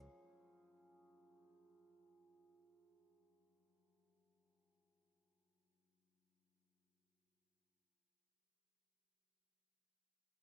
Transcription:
0, 0, Header, 1, 3, 480
1, 0, Start_track
1, 0, Key_signature, 6, "major"
1, 0, Tempo, 500000
1, 10008, End_track
2, 0, Start_track
2, 0, Title_t, "Analog synth pad"
2, 0, Program_c, 0, 89
2, 0, Note_on_c, 0, 56, 79
2, 0, Note_on_c, 0, 61, 80
2, 0, Note_on_c, 0, 70, 86
2, 0, Note_on_c, 0, 77, 77
2, 99, Note_off_c, 0, 77, 0
2, 100, Note_off_c, 0, 61, 0
2, 102, Note_off_c, 0, 70, 0
2, 104, Note_off_c, 0, 56, 0
2, 10008, End_track
3, 0, Start_track
3, 0, Title_t, "Hammered dulcimer"
3, 0, Program_c, 1, 15
3, 0, Note_on_c, 1, 42, 91
3, 0, Note_on_c, 1, 53, 70
3, 0, Note_on_c, 1, 58, 67
3, 0, Note_on_c, 1, 61, 65
3, 0, Note_on_c, 1, 68, 73
3, 4763, Note_off_c, 1, 68, 0
3, 5124, Note_off_c, 1, 58, 0
3, 5562, Note_off_c, 1, 61, 0
3, 7458, Note_off_c, 1, 42, 0
3, 7854, Note_off_c, 1, 53, 0
3, 10008, End_track
0, 0, End_of_file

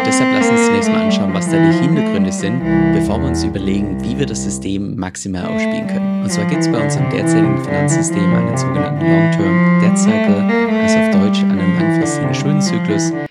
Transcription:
0, 0, Header, 1, 2, 480
1, 0, Start_track
1, 0, Key_signature, -1, "major"
1, 0, Tempo, 881057
1, 1421, Time_signature, 3, 2, 24, 8
1, 1421, Tempo, 931677
1, 2861, Tempo, 895522
1, 3821, Tempo, 884956
1, 4781, Tempo, 863309
1, 6701, Tempo, 917431
1, 7144, End_track
2, 0, Start_track
2, 0, Title_t, "Cello"
2, 0, Program_c, 0, 42
2, 0, Note_on_c, 0, 60, 72
2, 220, Note_off_c, 0, 60, 0
2, 221, Note_on_c, 0, 58, 72
2, 456, Note_off_c, 0, 58, 0
2, 458, Note_on_c, 0, 57, 64
2, 572, Note_off_c, 0, 57, 0
2, 584, Note_on_c, 0, 55, 57
2, 696, Note_off_c, 0, 55, 0
2, 697, Note_on_c, 0, 53, 60
2, 812, Note_off_c, 0, 53, 0
2, 812, Note_on_c, 0, 52, 62
2, 928, Note_off_c, 0, 52, 0
2, 929, Note_on_c, 0, 53, 56
2, 1050, Note_off_c, 0, 53, 0
2, 1067, Note_on_c, 0, 57, 51
2, 1178, Note_off_c, 0, 57, 0
2, 1181, Note_on_c, 0, 55, 43
2, 1300, Note_off_c, 0, 55, 0
2, 1305, Note_on_c, 0, 53, 46
2, 1424, Note_on_c, 0, 52, 47
2, 1425, Note_off_c, 0, 53, 0
2, 1429, Note_on_c, 0, 36, 38
2, 1648, Note_off_c, 0, 36, 0
2, 1657, Note_off_c, 0, 52, 0
2, 1667, Note_on_c, 0, 40, 45
2, 1899, Note_off_c, 0, 40, 0
2, 1905, Note_on_c, 0, 36, 40
2, 2376, Note_off_c, 0, 36, 0
2, 2867, Note_on_c, 0, 57, 53
2, 3085, Note_off_c, 0, 57, 0
2, 3104, Note_on_c, 0, 55, 53
2, 3341, Note_off_c, 0, 55, 0
2, 3346, Note_on_c, 0, 53, 57
2, 3462, Note_off_c, 0, 53, 0
2, 3465, Note_on_c, 0, 52, 53
2, 3583, Note_off_c, 0, 52, 0
2, 3584, Note_on_c, 0, 50, 56
2, 3700, Note_off_c, 0, 50, 0
2, 3704, Note_on_c, 0, 48, 55
2, 3821, Note_off_c, 0, 48, 0
2, 3826, Note_on_c, 0, 52, 64
2, 3944, Note_off_c, 0, 52, 0
2, 3954, Note_on_c, 0, 48, 52
2, 4070, Note_off_c, 0, 48, 0
2, 4079, Note_on_c, 0, 50, 56
2, 4189, Note_off_c, 0, 50, 0
2, 4204, Note_on_c, 0, 52, 51
2, 4247, Note_off_c, 0, 52, 0
2, 4307, Note_on_c, 0, 53, 64
2, 4421, Note_off_c, 0, 53, 0
2, 4430, Note_on_c, 0, 46, 58
2, 4545, Note_off_c, 0, 46, 0
2, 4546, Note_on_c, 0, 48, 55
2, 4664, Note_off_c, 0, 48, 0
2, 4669, Note_on_c, 0, 50, 64
2, 4712, Note_off_c, 0, 50, 0
2, 4789, Note_on_c, 0, 52, 69
2, 5024, Note_off_c, 0, 52, 0
2, 5031, Note_on_c, 0, 53, 75
2, 5261, Note_off_c, 0, 53, 0
2, 5273, Note_on_c, 0, 55, 71
2, 5386, Note_off_c, 0, 55, 0
2, 5396, Note_on_c, 0, 57, 67
2, 5504, Note_on_c, 0, 55, 63
2, 5506, Note_off_c, 0, 57, 0
2, 5620, Note_off_c, 0, 55, 0
2, 5628, Note_on_c, 0, 58, 64
2, 5742, Note_off_c, 0, 58, 0
2, 5742, Note_on_c, 0, 57, 72
2, 5975, Note_off_c, 0, 57, 0
2, 5984, Note_on_c, 0, 55, 63
2, 6221, Note_off_c, 0, 55, 0
2, 6236, Note_on_c, 0, 53, 63
2, 6347, Note_off_c, 0, 53, 0
2, 6349, Note_on_c, 0, 52, 58
2, 6464, Note_off_c, 0, 52, 0
2, 6476, Note_on_c, 0, 50, 57
2, 6589, Note_off_c, 0, 50, 0
2, 6596, Note_on_c, 0, 48, 52
2, 6706, Note_on_c, 0, 55, 55
2, 6710, Note_off_c, 0, 48, 0
2, 6819, Note_off_c, 0, 55, 0
2, 6828, Note_on_c, 0, 53, 49
2, 6943, Note_off_c, 0, 53, 0
2, 6949, Note_on_c, 0, 52, 44
2, 7065, Note_off_c, 0, 52, 0
2, 7079, Note_on_c, 0, 50, 40
2, 7144, Note_off_c, 0, 50, 0
2, 7144, End_track
0, 0, End_of_file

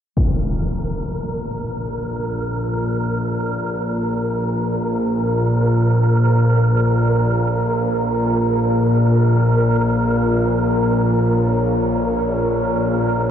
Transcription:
0, 0, Header, 1, 5, 480
1, 0, Start_track
1, 0, Key_signature, -5, "minor"
1, 0, Tempo, 500000
1, 12770, End_track
2, 0, Start_track
2, 0, Title_t, "Synth texture"
2, 0, Program_c, 0, 99
2, 172, Note_on_c, 0, 70, 79
2, 12770, Note_off_c, 0, 70, 0
2, 12770, End_track
3, 0, Start_track
3, 0, Title_t, "Ambient pad"
3, 0, Program_c, 1, 92
3, 175, Note_on_c, 1, 58, 72
3, 1921, Note_on_c, 1, 65, 71
3, 2310, Note_on_c, 1, 72, 74
3, 10268, Note_on_c, 1, 73, 71
3, 10560, Note_off_c, 1, 72, 0
3, 12770, Note_off_c, 1, 58, 0
3, 12770, Note_off_c, 1, 65, 0
3, 12770, Note_off_c, 1, 73, 0
3, 12770, End_track
4, 0, Start_track
4, 0, Title_t, "Synth drone"
4, 0, Program_c, 2, 95
4, 158, Note_on_c, 2, 34, 67
4, 161, Note_on_c, 2, 46, 61
4, 12770, Note_off_c, 2, 34, 0
4, 12770, Note_off_c, 2, 46, 0
4, 12770, End_track
5, 0, Start_track
5, 0, Title_t, "Impact"
5, 0, Program_c, 3, 103
5, 164, Note_on_c, 3, 60, 76
5, 361, Note_off_c, 3, 60, 0
5, 12770, End_track
0, 0, End_of_file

